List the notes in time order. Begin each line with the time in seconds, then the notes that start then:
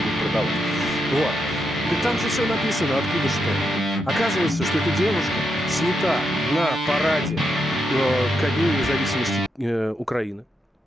Already playing: D3 F3 A3 D4
0.47 D3 F3 A3 D4
0.81 D3 F3 A3 D4
1.16 D3 F3 A3 D4
1.85 D3 F3 A3 D4
2.20 D3 F3 A3 D4
2.54 G2 D3 G3 A#3 D4
3.07 G3 A#3 D4
3.23 G2 D3 G3 A#3 D4
3.59 D3 G3 A#3 D4
3.77 muted distorted electric guitar stroke
4.10 G3 A#3 D4
4.46 muted distorted electric guitar stroke
4.61 G2 D3 G3 A#3 D4
4.79 G3 A#3 D4
4.96 D3 G3 A#3 D4
5.14 G3 A#3 D4
5.31 D3 F#3 A3 D4
5.82 F#3 A3 D4
6.00 D3 F#3 A3 D4
6.34 D3 F#3 A3 D4
6.52 muted distorted electric guitar stroke
6.86 F#3 A3 D4
7.22 muted distorted electric guitar stroke
7.37 D3 F#3 A3 D4
7.56 F#3 A3 D4
7.73 D3 F#3 A3 D4
7.90 F#3 A3 D4
8.07 G2 D3 G3 A#3 D4
8.58 G3 A#3 D4
8.75 G2 D3 G3 A#3 D4
9.09 D3 G3 A#3 D4
9.28 muted distorted electric guitar stroke